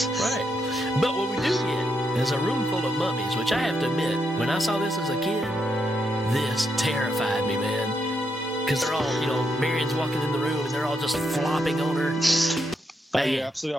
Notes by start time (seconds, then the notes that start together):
Already playing: A2 C4 G4 A4 B4 G5 B5, downlifter
1.38 B2 D#4 G4 A4 B4
3.52 E3 D4 E4 G4 B4
3.99 D5
5.42 A2 C4 G4 A4 B4 B5
5.69 A4
6.14 B4
9.00 B2 D#4 G4 A4 B4
11.14 E3 D4 E4 G4 B4
11.55 D5
12.57 snare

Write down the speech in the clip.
Right. But what we do get is a room full of mummies, which I have to admit, when I saw this as a kid, this terrified me, man. Because they're all, you know, Marion's walking in the room and they're all just flopping on her. Oh, yeah, absolutely.